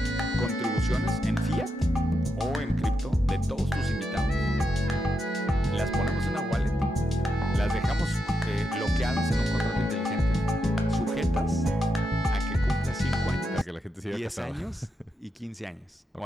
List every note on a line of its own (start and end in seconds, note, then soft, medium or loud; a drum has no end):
0.00 0.25 A1 medium
0.00 3.09 A3 medium
0.00 3.09 B3 medium
0.00 3.09 C#4 medium
0.00 0.51 B4 loud
0.05 open hi-hat soft
0.05 cabasa soft
0.19 finger snap loud
0.19 cabasa soft
0.19 low woodblock medium
0.34 0.43 A1 medium
0.49 1.37 A4 medium
0.49 cabasa medium
0.64 open hi-hat medium
0.64 cabasa soft
0.64 low woodblock medium
0.78 1.13 A1 loud
0.78 kick loud
0.78 cabasa soft
0.93 open hi-hat soft
0.93 high conga medium
0.93 low conga medium
1.07 cabasa medium
1.07 low woodblock medium
1.23 1.57 A1 medium
1.23 open hi-hat medium
1.23 high conga medium
1.23 cabasa soft
1.37 finger snap loud
1.37 cabasa soft
1.52 open hi-hat soft
1.52 low woodblock medium
1.66 cabasa medium
1.81 2.25 E2 medium
1.81 kick medium
1.81 open hi-hat medium
1.81 high conga medium
1.81 cabasa soft
1.95 cabasa soft
1.95 low woodblock medium
2.12 high conga medium
2.25 2.60 A1 medium
2.25 low conga medium
2.25 cabasa medium
2.41 open hi-hat medium
2.41 cabasa soft
2.41 low woodblock medium
2.55 finger snap medium
2.55 cabasa soft
2.70 2.78 A1 medium
2.84 kick loud
2.84 cabasa medium
2.84 low woodblock medium
2.99 open hi-hat soft
2.99 cabasa soft
3.13 3.48 F#1 medium
3.13 7.80 F#3 medium
3.13 7.80 A3 medium
3.13 7.80 E4 medium
3.13 7.80 B4 medium
3.13 7.80 G#5 medium
3.13 kick loud
3.13 cabasa soft
3.29 open hi-hat soft
3.29 high conga medium
3.29 low conga medium
3.29 low woodblock medium
3.43 cabasa medium
3.58 3.93 F#1 medium
3.58 open hi-hat soft
3.58 high conga loud
3.58 cabasa soft
3.72 4.00 C#5 loud
3.72 finger snap medium
3.72 cabasa soft
3.72 low woodblock medium
3.88 open hi-hat soft
4.01 4.31 D5 loud
4.01 cabasa medium
4.17 4.62 C#2 medium
4.17 kick loud
4.17 open hi-hat medium
4.17 high conga medium
4.17 cabasa soft
4.17 low woodblock medium
4.29 4.61 E5 loud
4.29 cabasa soft
4.47 high conga medium
4.59 4.96 F#1 medium
4.59 4.90 C#5 loud
4.59 kick medium
4.59 low conga medium
4.59 cabasa medium
4.59 low woodblock medium
4.76 open hi-hat soft
4.76 cabasa soft
4.89 5.18 G#4 medium
4.89 finger snap loud
4.89 cabasa soft
5.05 5.14 F#1 medium
5.05 low woodblock medium
5.18 5.50 B4 medium
5.18 cabasa medium
5.35 open hi-hat soft
5.35 cabasa soft
5.48 5.84 F#1 medium
5.48 5.79 A4 loud
5.48 kick loud
5.48 cabasa soft
5.48 low woodblock medium
5.64 open hi-hat soft
5.64 high conga medium
5.64 low conga medium
5.77 6.95 G#4 medium
5.77 cabasa medium
5.94 6.28 F#1 medium
5.94 open hi-hat soft
5.94 high conga medium
5.94 cabasa soft
5.94 low woodblock medium
6.08 finger snap loud
6.08 cabasa soft
6.23 open hi-hat soft
6.37 cabasa medium
6.37 low woodblock medium
6.52 6.87 C#2 medium
6.52 kick loud
6.52 open hi-hat medium
6.52 high conga medium
6.52 cabasa soft
6.67 cabasa soft
6.82 high conga medium
6.82 low woodblock medium
6.96 7.41 E1 medium
6.96 low conga medium
6.96 cabasa medium
7.11 open hi-hat medium
7.11 cabasa soft
7.25 7.80 A4 medium
7.25 finger snap loud
7.25 cabasa soft
7.25 low woodblock medium
7.41 7.75 F#1 medium
7.54 kick loud
7.54 cabasa medium
7.70 open hi-hat soft
7.70 cabasa soft
7.70 low woodblock medium
7.83 8.19 A1 medium
7.83 12.50 A3 medium
7.83 12.50 C#4 medium
7.83 8.11 B4 loud
7.83 12.50 G#5 medium
7.83 kick loud
7.83 cabasa soft
7.83 low woodblock medium
7.99 open hi-hat soft
7.99 high conga medium
7.99 low conga medium
8.14 8.75 A4 medium
8.14 cabasa medium
8.28 8.63 A1 medium
8.28 open hi-hat soft
8.28 high conga medium
8.28 cabasa soft
8.28 low woodblock medium
8.42 finger snap medium
8.42 cabasa soft
8.58 open hi-hat soft
8.72 9.01 D5 loud
8.72 cabasa medium
8.72 low woodblock medium
8.87 9.32 E2 medium
8.87 kick loud
8.87 open hi-hat medium
8.87 high conga medium
8.87 cabasa soft
9.02 9.29 C#5 loud
9.02 cabasa soft
9.17 high conga medium
9.17 low woodblock medium
9.30 9.66 A1 medium
9.30 9.72 A3 medium
9.30 9.72 G#4 medium
9.30 9.73 B4 medium
9.30 9.92 B4 loud
9.30 9.73 C#5 medium
9.30 kick medium
9.30 low conga medium
9.30 cabasa medium
9.46 open hi-hat medium
9.46 cabasa soft
9.60 finger snap medium
9.60 cabasa soft
9.60 low woodblock medium
9.74 9.85 A1 medium
9.74 10.59 A3 medium
9.74 10.60 B4 medium
9.74 10.61 C#5 medium
9.74 10.60 G#5 medium
9.90 10.78 A4 medium
9.90 cabasa medium
10.05 open hi-hat soft
10.05 cabasa soft
10.05 low woodblock medium
10.19 10.54 A1 medium
10.19 kick loud
10.19 cabasa soft
10.35 open hi-hat soft
10.35 high conga medium
10.35 low conga medium
10.48 cabasa medium
10.48 low woodblock medium
10.63 10.99 A1 medium
10.63 11.04 A3 medium
10.63 11.04 G#4 medium
10.63 11.04 B4 medium
10.63 11.04 C#5 medium
10.63 open hi-hat medium
10.63 high conga medium
10.63 cabasa soft
10.78 finger snap medium
10.78 cabasa soft
10.93 open hi-hat soft
10.93 low woodblock medium
11.06 11.25 A3 medium
11.06 11.25 G#4 medium
11.06 11.25 B4 medium
11.06 11.26 C#5 medium
11.06 cabasa medium
11.22 11.69 E2 medium
11.22 kick loud
11.22 open hi-hat medium
11.22 high conga medium
11.22 cabasa soft
11.36 cabasa soft
11.36 low woodblock medium
11.52 high conga medium
11.65 12.02 A1 medium
11.65 12.52 A3 medium
11.65 12.53 B4 medium
11.65 12.54 C#5 loud
11.65 12.53 G#5 medium
11.65 low conga medium
11.65 cabasa medium
11.81 open hi-hat medium
11.81 cabasa soft
11.81 low woodblock medium
11.95 12.57 A4 medium
11.95 finger snap medium
11.95 cabasa soft
12.12 12.20 A1 medium
12.25 kick loud
12.25 cabasa medium
12.25 low woodblock medium
12.40 open hi-hat medium
12.40 cabasa soft
12.54 12.90 F#1 loud
12.54 13.61 F#3 medium
12.54 13.61 A3 medium
12.54 13.61 E4 medium
12.54 12.84 B4 loud
12.54 13.61 B4 medium
12.54 13.61 G#5 medium
12.54 kick loud
12.54 cabasa soft
12.70 open hi-hat soft
12.70 high conga medium
12.70 low conga medium
12.70 low woodblock medium
12.84 12.99 A4 medium
12.84 cabasa medium
12.99 13.34 F#1 medium
12.99 13.45 B4 loud
12.99 open hi-hat medium
12.99 high conga medium
12.99 cabasa soft
13.13 finger snap loud
13.13 cabasa soft
13.13 low woodblock medium
13.29 open hi-hat soft
13.43 13.61 C#5 medium
13.43 cabasa medium
13.58 13.61 C#2 medium
13.58 kick medium
13.58 open hi-hat medium
13.58 low woodblock medium